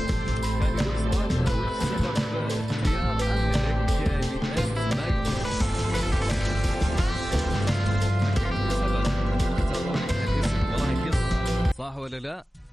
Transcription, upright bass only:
0.09 A1
0.27 A1
1.30 E1
1.47 A1
1.81 E2
1.99 A2
2.85 A1
3.02 A1
4.06 E1
4.56 A1
5.60 G1
5.78 G1
6.81 D2
6.99 G1
7.32 D2
7.51 G2
8.36 G1
8.54 G1
9.58 D2
10.09 G2
10.27 G1
10.78 C2
11.12 A1
11.31 A1

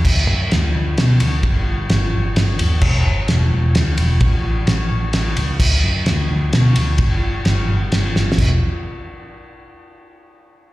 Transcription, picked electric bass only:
0.05 D2
0.28 F#2
0.53 D2
0.75 D2
0.99 B2
1.21 D2
1.44 G1
1.90 G1
2.14 G1
2.38 G1
2.61 D#2
2.82 E1
3.06 G1
3.30 E1
3.52 E1
3.75 D2
3.98 E1
4.21 A1
4.68 A1
4.91 A1
5.15 A1
5.37 C#2
5.60 D2
5.84 F#2
6.07 D2
6.31 D2
6.54 B2
6.77 D2
6.99 G1
7.46 G1
7.69 G1
7.93 G1
8.16 G1
8.38 E1

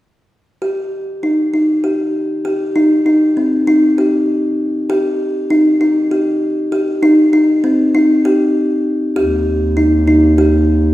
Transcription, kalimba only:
0.62 G4
1.23 D#4
1.54 D#4
1.84 G4
2.45 G4
2.76 D#4
3.06 D#4
3.37 C4
3.67 D#4
3.98 G4
4.90 G4
5.50 D#4
5.81 D#4
6.11 G4
6.72 G4
7.03 D#4
7.33 D#4
7.64 C4
7.95 D#4
8.25 G4
9.16 G4
9.77 D#4
10.07 D#4
10.38 G4

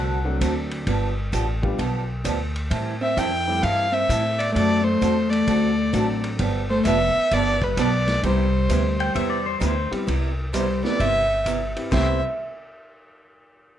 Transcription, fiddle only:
3.02 E5
3.18 G5
3.63 F5
3.93 E5
4.39 D5
4.54 D5
4.84 C5
5.30 D5
6.70 C5
6.86 E5
7.33 D5
7.64 B4
7.80 D5
8.26 C5
10.54 C5
10.85 D5
11.01 E5
11.93 E5

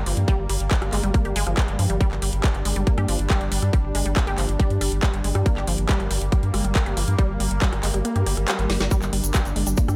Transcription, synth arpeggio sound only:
0.06 F3
0.28 G3
0.50 G3
0.71 G3
0.93 G#3
1.04 G3
1.14 A#3
1.25 G4
1.36 G#3
1.47 F3
1.57 G#3
1.79 F3
1.90 G3
2.01 G3
2.22 G3
2.44 G3
2.65 G#3
2.76 G3
2.87 A#3
2.98 G4
3.09 F3
3.30 G3
3.52 G3
3.73 G3
3.95 G#3
4.06 G3
4.16 A#3
4.27 G4
4.38 F3
4.60 G3
4.81 G3
5.03 G3
5.24 G#3
5.35 G3
5.46 A#3
5.57 G4
5.67 F3
5.89 G3
6.11 G3
6.32 G3
6.54 G#3
6.65 G3
6.75 A#3
6.86 G4
6.97 F3
7.18 G3
7.40 G3
7.62 G3
7.83 G#3
7.94 G3
8.05 A#3
8.16 G4
8.26 G4
8.48 G3
8.70 G3
8.80 G3
8.91 G3
9.13 G3
9.34 G3
9.56 G#3
9.67 G3
9.78 A#3
9.88 G4

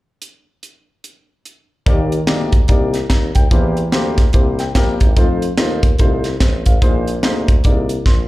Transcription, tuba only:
1.86 D#2
2.28 D2
2.69 C2
3.10 D#2
3.36 D2
3.51 E2
3.92 D2
4.34 C2
4.75 A#1
5.01 G#1
5.17 F2
5.58 D#2
6.00 C2
6.40 A1
6.66 A1
6.82 A#1
7.24 D2
7.65 C2
8.06 A#1

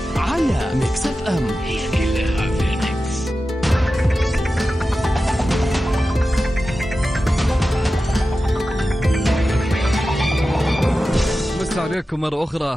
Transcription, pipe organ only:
Already playing: C3 A3 F4
0.15 G4
1.93 C3 A3 E4
3.71 B3
5.49 A3 F4
9.04 E4
10.82 G3

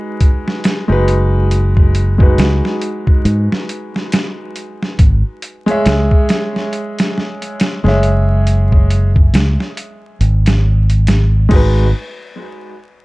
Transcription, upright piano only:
Already playing: G#3 D#4 F#4 B4
0.88 G#3 D#4 F#4
0.92 B4
2.18 G#3 D#4 F#4
2.23 B4
5.66 G#3 G#4 C#5
5.71 E5
7.84 G#3 G#4 C#5
7.88 E5
11.49 G#3 D#4
11.53 F#4 B4

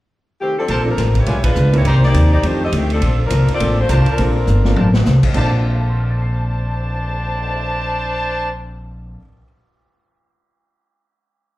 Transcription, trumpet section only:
0.68 D4 A#4 C5 A5
1.26 F4 B4 D5 G#5
1.85 D#4 C5 D5 A#5
3.88 D4 A#4 C5 A5
4.76 D4 A#4 C5 A5
5.35 D4 C5 A5

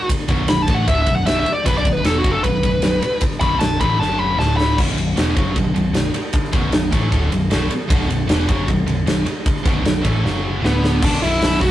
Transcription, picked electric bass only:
0.29 B0
0.48 B0
0.68 A1
0.88 D1
1.07 B0
1.27 B0
1.46 muted picked electric bass stroke
1.66 B0
1.85 B0
2.04 E1
2.24 F#1
2.44 B0
2.64 B0
2.83 B0
3.03 muted picked electric bass stroke
3.41 B0
3.60 B0
3.81 A1
3.99 F#1
4.38 D1
4.78 B0
4.96 B0
5.16 E1
5.37 F#1
5.56 B0
5.74 B0
5.93 B0
6.14 muted picked electric bass stroke
6.53 B0
6.72 B0
6.93 A1
7.12 D1
7.31 B0
7.51 B0
7.71 muted picked electric bass stroke
7.90 B0
8.08 B0
8.28 E1
8.49 F#1
8.68 B0
8.87 B0
9.07 B0
9.26 muted picked electric bass stroke
9.65 B0
9.84 B0
10.05 A1
10.24 F#1
10.63 D1
11.03 B0
11.22 B0
11.41 B0
11.61 B0

